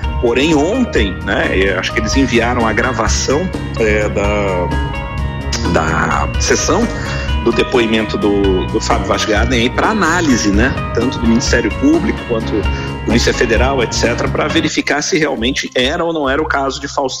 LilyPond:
<<
  \new Staff \with { instrumentName = "Clean electric guitar" } { \time 9/8 \key fis \mixolydian \tempo 4. = 86 ais'4 ais'8 dis''8 ais'4 cis''4 dis''8 | ais'8 dis''8 ais'8 cis''8 ais'8 cis''8 ais'8 cis''4 | ais'4 gis'8 cis''8 ais'4 b'4 cis''8 | b'8 dis''8 ais'8 cis''8 b'8 dis''8 b'8 dis''4 |
b'4 ais'8 dis''8 ais'4 b'4 cis''8 | ais'8 dis''8 ais'8 cis''8 ais'8 cis''8 ais'8 cis''4 | ais'4 gis'8 cis''8 ais'4 r4 cis''8 | }
  \new Staff \with { instrumentName = "Clean electric guitar" } { \time 9/8 \key fis \mixolydian << { r8 gis'8 fis'8 ais'8 b16 cis'16 ais'8 cis'8 fis'4 | <dis' e' ais'>8 e'8 ais'8 e'8 b'8 e'2 | <b e' gis'>8 e'8 b'8 e'8 fis'8 e'2 | <b fis' gis'>8 fis'8 gis'8 fis'8 gis'8 fis'8 gis'8 fis'8 <b fis' gis'>8 |
<dis' fis' gis'>8 fis'8 b'8 fis'8 fis'8 fis'8 fis'8 fis'8 <dis' fis' gis'>8 | <dis' e' ais'>8 e'8 ais'8 e'8 b'8 e'8 ais'8 e'8 <dis' e' ais'>8 | <b e' gis'>8 e'8 b'8 e'8 fis'8 e'8 ais'8 e'8 <b e' gis'>8 | } \\ { <dis fis>4. fis4. ais,4 dis8 | fis,4. fis4. gis,8 ais,8 b,8 | cis4. gis4. cis8 b,8 ais,8 | gis,4. gis4. dis4 gis,8 |
b,4. fis4. fis,4 b,8 | fis,4. fis4. cis4 fis,8 | cis4. gis4. gis,4 cis8 | } >> }
  \new Staff \with { instrumentName = "Overdriven electric guitar" } { \clef bass \time 9/8 \key fis \mixolydian r1 r8 | r1 r8 | r1 r8 | r1 r8 |
r1 r8 | <cis e ais cis'>8 r4 <cis e ais cis'>8 r4 <cis e ais cis'>8 r8 <cis e ais cis'>8 | <cis e gis cis'>8 r4 <cis e gis cis'>8 r4 <cis e gis cis'>8 r8 <cis e gis cis'>8 | }
  \new Staff \with { instrumentName = "Fingered electric bass" } { \clef bass \time 9/8 \key fis \mixolydian dis,16 dis,8. dis,2 cis,16 ais,,8 r16 ais,,16 ais,,16 | fis,,8. fis,,8 ais,,8 r16 cis,16 r16 fis,,16 r16 cis,8 r16 cis,8 fis,16 | cis,8. cis,8 gis,,8 r16 cis,8 cis16 ais,8 r16 cis,16 r16 ais,,8 | gis,,8. gis,,8 cis,8 r16 dis,16 r16 gis,,16 r16 dis,8 r16 dis,8 ais,,16 |
b,,8. b,,8 fis,8 r16 b,,8 b,16 gis,8 r16 b,,16 r16 dis,8 | fis,,8. fis,,8 ais,,8 r16 cis,16 r16 fis,,16 r16 cis,8 r16 cis,8 fis,16 | cis,8. cis,8 gis,,8 r16 cis,8 cis16 ais,8 r16 cis,16 r16 fis,8 | }
  \new DrumStaff \with { instrumentName = "Drums" } \drummode { \time 9/8 <hh bd>8 hh8 <hh sn>8 hh8 <hh bd>8 hh8 <hh sn>8 <hh sn>8 hh8 | <cymc bd>8 <hh sn>8 <hh sn>8 <hh sn>8 <hh bd>8 hh8 <hh sn>8 <hh sn>8 hh8 | <hh bd>8 <hh sn>8 <hh sn>8 hh8 <hh bd sn>8 hh8 <hh sn>8 hh8 <hh sn>8 | <hh bd>8 <hh sn>8 <hh sn>8 hh8 <hh bd sn>8 hh8 <hh sn>8 <hh sn>8 <hh sn>8 |
<hh bd>8 <hh sn>8 <hh sn>8 hh8 <hh bd>8 hh8 <hh sn>8 hh8 hh8 | <hh bd>8 hh8 <hh sn>8 hh8 <hh bd sn>8 <hh sn>8 <hh sn>8 <hh sn>8 hh8 | <hh bd>8 <hh sn>8 <hh sn>8 hh8 <hh bd>8 hh8 <hh sn>8 hh8 hh8 | }
>>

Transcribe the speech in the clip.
Porém, ontem, né, acho que eles enviaram a gravação é, da, da sessão do depoimento do, do Fábio Vasgarden aí para análise, né? Tanto do Ministério Público quanto Polícia Federal, etc., para verificar se realmente era ou não era o caso de falso